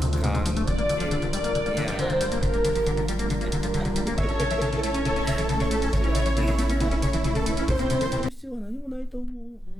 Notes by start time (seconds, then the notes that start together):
Already playing: D2, downlifter
0.02 C3, closed hi-hat
0.13 D3, closed hi-hat
0.24 C3, closed hi-hat
0.35 C3, closed hi-hat
0.46 F3, closed hi-hat
0.57 A3, closed hi-hat
0.67 G1 D3 D5, closed hi-hat
0.78 A#3, closed hi-hat
0.89 D3, closed hi-hat
1.00 F3, closed hi-hat
1.11 D3, closed hi-hat
1.22 D3, closed hi-hat
1.33 G3 D5, closed hi-hat
1.44 A#3, closed hi-hat
1.55 D3, closed hi-hat
1.66 A#3, closed hi-hat
1.77 D3, closed hi-hat
1.88 F3, closed hi-hat
1.99 D3 C5, closed hi-hat
2.10 D3, closed hi-hat
2.21 G3, closed hi-hat
2.32 A#3, closed hi-hat
2.43 G1 D3 A#4, closed hi-hat
2.54 A#3, closed hi-hat
2.65 D3, closed hi-hat
2.75 F3, closed hi-hat
2.86 D3, closed hi-hat
2.97 D3, closed hi-hat
3.08 G3, closed hi-hat
3.19 A#3, closed hi-hat
3.30 D3, closed hi-hat
3.41 A#3, closed hi-hat
3.52 D3, closed hi-hat
3.63 F3, closed hi-hat
3.74 D3, closed hi-hat
3.85 D3, closed hi-hat
3.96 G3, closed hi-hat
4.07 A#3, closed hi-hat
4.18 A1 C#3 C#5 E5, closed hi-hat
4.29 C#4 A4, closed hi-hat
4.40 C#3 A4, closed hi-hat
4.51 E3 E5, closed hi-hat
4.62 C#3 A4, closed hi-hat
4.73 C#3 A4, closed hi-hat
4.83 A3 A4 C#5, closed hi-hat
4.94 C#4, closed hi-hat
5.05 C#3 A4, closed hi-hat
5.16 C#4 A4, closed hi-hat
5.27 C#3 E5, closed hi-hat
5.38 E3 A4, closed hi-hat
5.49 C#3 A4, closed hi-hat
5.60 C#3 C#5, closed hi-hat
5.71 A3 A4, closed hi-hat
5.82 C#4 A4, closed hi-hat
5.93 A1 C#3 C#5, closed hi-hat
6.04 C#4 E4, closed hi-hat
6.15 C#3 E4, closed hi-hat
6.26 E3 C#5, closed hi-hat
6.37 C#3 E4, closed hi-hat
6.48 C#3 E4, closed hi-hat
6.58 A3 E4, closed hi-hat
6.70 C#4, closed hi-hat
6.80 C#3 E4, closed hi-hat
6.91 C#4 E4, closed hi-hat
7.02 C#3 C#5, closed hi-hat
7.13 E3 E4, closed hi-hat
7.24 C#3 E4, closed hi-hat
7.35 C#3 A4, closed hi-hat
7.46 A3 E4, closed hi-hat
7.57 C#4 E4, closed hi-hat
7.68 C2 C3 C5, closed hi-hat
7.79 A#3 C4, closed hi-hat
7.90 C3 C4, closed hi-hat
8.01 E3 C5, closed hi-hat
8.12 C3 C4, closed hi-hat
8.23 C3 C4, closed hi-hat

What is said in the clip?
関係にゃはい。面白い。だからねこの子のことを心配する必要は何もないと思う。